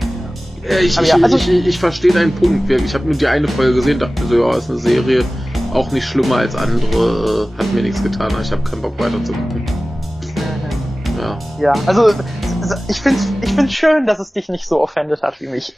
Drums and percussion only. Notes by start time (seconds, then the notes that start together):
0.01 kick, closed hi-hat
0.36 closed hi-hat
0.71 snare, closed hi-hat
1.06 closed hi-hat
1.40 kick, closed hi-hat
1.75 closed hi-hat
2.09 snare, closed hi-hat
2.44 kick, closed hi-hat
2.78 kick, closed hi-hat
3.13 closed hi-hat
3.48 snare, closed hi-hat
3.82 closed hi-hat
4.17 kick, closed hi-hat
4.52 closed hi-hat
4.86 snare, closed hi-hat
5.21 kick, closed hi-hat
5.55 kick, closed hi-hat
5.90 closed hi-hat
6.23 snare, closed hi-hat
6.58 closed hi-hat
6.76 snare
6.92 kick, closed hi-hat
7.27 closed hi-hat
7.61 snare, closed hi-hat
7.96 kick, closed hi-hat
8.30 kick, closed hi-hat
8.66 closed hi-hat
9.00 snare
9.17 high tom
9.35 mid tom
9.50 floor tom
9.68 kick, closed hi-hat
10.03 closed hi-hat
10.37 snare, closed hi-hat
10.71 kick, closed hi-hat
11.05 kick, closed hi-hat
11.40 closed hi-hat
11.75 snare, closed hi-hat
12.09 closed hi-hat
12.26 snare
12.42 kick, closed hi-hat
12.76 closed hi-hat
13.10 snare, closed hi-hat
13.45 kick, closed hi-hat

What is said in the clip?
Ja. Ja, ich, ich, ja, also- ich, ich, ich verstehe deinen Punkt. Ich habe nur die eine Folge gesehen, dachte mir so, ja, ist eine Serie, auch nicht schlimmer als andere, äh, hat mir nichts getan, aber ich habe keinen Bock weiter zu gucken. mhm. Ja. Ja, also ich find's, ich find's schön, dass es dich nicht so offended hat wie mich.